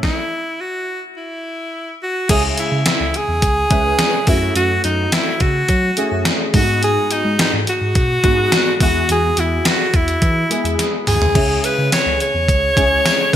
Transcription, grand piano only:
2.29 C#3 G#3 C#4 E4 G#4
3.70 G#3 C#4 E4 B4
4.27 A3 C#4 E4 F#4
5.97 A3 C#4 E4 G#4
6.54 G#2 G#3 A3 D#4 F#4
6.61 B3
8.23 G#3 B3 D#4 F#4
8.81 E3 G#3 B3 E4 F#4
10.50 G#3 B3 E4 G#4
11.34 C#3 G#3 C#4 E4 G#4
12.76 G#3 C#4 E4 G#4

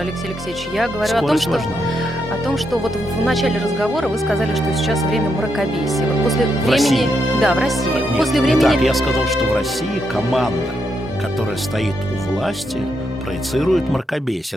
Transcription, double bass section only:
Already playing: F1
1.28 E1
2.64 F1
3.99 D#2
5.35 D2
6.87 C2
9.64 B1
11.09 G1
12.67 C2

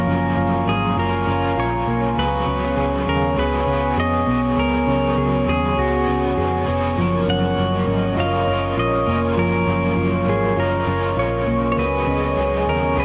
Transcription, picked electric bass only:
0.07 F#1
0.37 F#1
0.67 G#1
0.97 F#1
1.27 F#1
1.57 A#1
1.87 B1
2.17 C#2
2.47 C#2
2.77 C#2
3.07 D#2
3.37 C#2
3.67 C#2
3.97 F2
4.27 B1
4.57 C#2
4.87 C#2
5.17 C#2
5.48 D#2
5.77 C#2
6.08 C#2
6.37 F2
6.68 F1
6.97 F#1
7.27 F#1
7.58 F#1
7.87 G#1
8.17 F#1
8.47 F#1
8.77 A#1
9.07 F1
9.37 F#1
9.67 F#1
9.97 F#1
10.27 G#1
10.57 F#1
10.87 F#1
11.17 A#1
11.47 B1
11.77 C#2
12.07 C#2
12.37 C#2
12.67 D#2
12.97 C#2

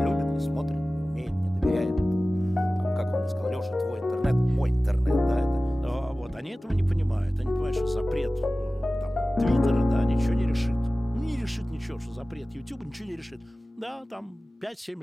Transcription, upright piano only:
Already playing: D#3 G#3 C#4 F5
1.62 F#3 A#3 D#4
2.56 F#5
2.85 D#5
3.13 C#5
3.44 C5
3.72 A#4
4.02 F#4
5.07 D#3 G#4
5.13 C#4 F4
7.46 F#4
7.76 A4
8.07 B4
8.43 C#5
8.83 D#5
9.16 F5
9.37 A#2
9.44 F3
9.50 C4
9.56 C#4
9.62 G#4

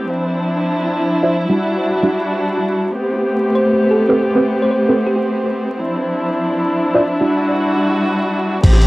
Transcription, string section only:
Already playing: C4
0.06 F3 D4 E4
1.49 G3 D4 F#4
2.92 A3 B3 C4 G4
5.78 F3 D4 E4
7.21 G3 F#4
8.64 A3 B3 C4 G4

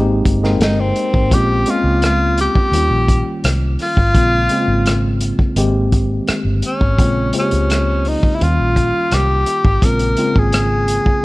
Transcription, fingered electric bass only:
Already playing: G#1
0.26 G1
0.60 G1
1.14 G#1
1.32 A#1
1.84 C#2
2.72 D#2
2.90 A#1
3.44 C2
3.97 G#1
4.14 A#1
4.68 G#1
5.56 G#1
6.29 muted fingered electric bass stroke
6.44 G1
6.81 G#1
6.98 A#1
7.52 C#2
8.41 D#2
8.59 A#1
9.12 C2
9.65 G#1
9.82 A#1
10.36 G#1

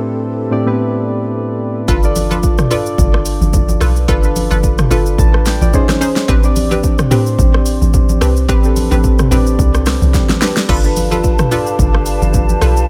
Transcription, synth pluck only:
1.88 F4 A4 B4
2.31 F4 A4 B4
2.71 F4 A4 B4
3.81 F4 A4 B4
4.08 F4 A4 B4
4.51 F4 A4 B4
4.91 F4 A4 B4
6.01 C#4 D#4 G#4 C5
6.28 C4 D4 G4 B4
6.71 C4 D4 G4 B4
7.11 C4 D4 G4 B4
8.21 C4 D4 G4 B4
8.49 C4 D4 G4 B4
8.91 C4 D4 G4 B4
9.31 C4 D4 G4 B4
10.41 C4 D4 G4 B4
10.69 F4 A4 B4
11.11 F4 A4 B4
11.51 F4 A4 B4
12.61 F4 A4 B4

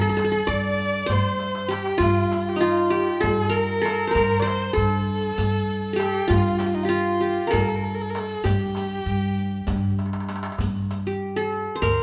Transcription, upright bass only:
Already playing: G2
0.48 G2
1.09 G2
2.00 G2
3.24 G2
4.15 G2
4.77 G2
5.38 G2
6.30 G2
7.54 G2
8.45 G2
9.06 G2
9.68 G2
10.59 G2
11.82 D2

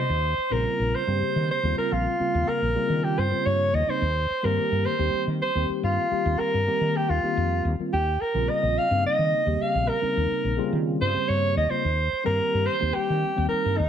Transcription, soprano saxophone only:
Already playing: C5
0.52 A#4
0.95 C5
1.51 C5
1.78 A#4
1.93 F4
2.49 A#4
3.04 G4
3.19 C5
3.46 C#5
3.75 D#5
3.90 C5
4.45 A#4
4.86 C5
5.42 C5
5.84 F4
6.39 A#4
6.96 G4
7.09 F4
7.93 G4
8.21 A#4
8.49 D#5
8.78 F5
9.06 D#5
9.62 F5
9.88 A#4
11.01 C5
11.28 C#5
11.57 D#5
11.70 C5
12.26 A#4
12.66 C5
12.94 G4
13.49 A#4
13.77 D#4

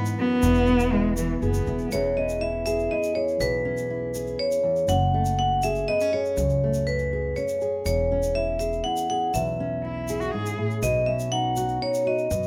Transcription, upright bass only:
0.43 E1
1.42 F#1
1.67 E1
1.92 E1
3.40 B1
4.88 F#1
6.37 C#2
7.85 E1
9.34 B1
10.82 B1
12.31 F#2

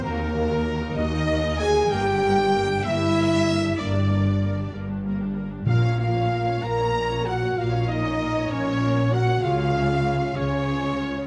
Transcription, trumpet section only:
0.02 A#4
0.97 D#5
1.59 G#5
1.90 G5
2.84 E5
3.79 D5
5.67 F5
5.99 F5
6.63 A#5
7.26 F#5
7.57 F5
7.88 D#5
8.50 C#5
9.12 F#5
9.42 F5
10.36 C#5

